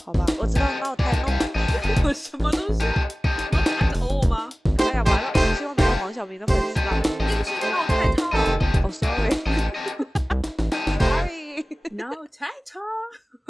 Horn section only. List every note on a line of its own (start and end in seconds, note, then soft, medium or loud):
4.78 4.88 A3 medium
4.78 4.88 G4 loud
4.78 4.88 C5 loud
5.05 5.15 A3 medium
5.05 5.16 G4 medium
5.05 5.15 C5 loud
5.34 5.49 A3 loud
5.34 5.50 G4 loud
5.34 5.49 C5 loud
5.78 5.92 A3 medium
5.78 5.92 G4 loud
5.78 5.92 C5 loud
6.48 6.70 A3 loud
6.48 6.71 G4 loud
6.48 6.71 C5 loud
6.91 7.30 D#3 medium
6.91 7.30 C4 medium
6.91 7.30 A4 medium
7.60 7.70 A3 medium
7.60 7.70 G4 medium
7.60 7.70 C5 medium
7.89 8.12 A3 loud
7.89 8.12 G4 medium
7.89 8.12 C5 loud
8.33 8.55 D#3 loud
8.33 8.55 C4 medium
8.33 8.55 A4 loud
11.00 11.20 A3 medium
11.00 11.20 G4 medium
11.00 11.20 C5 loud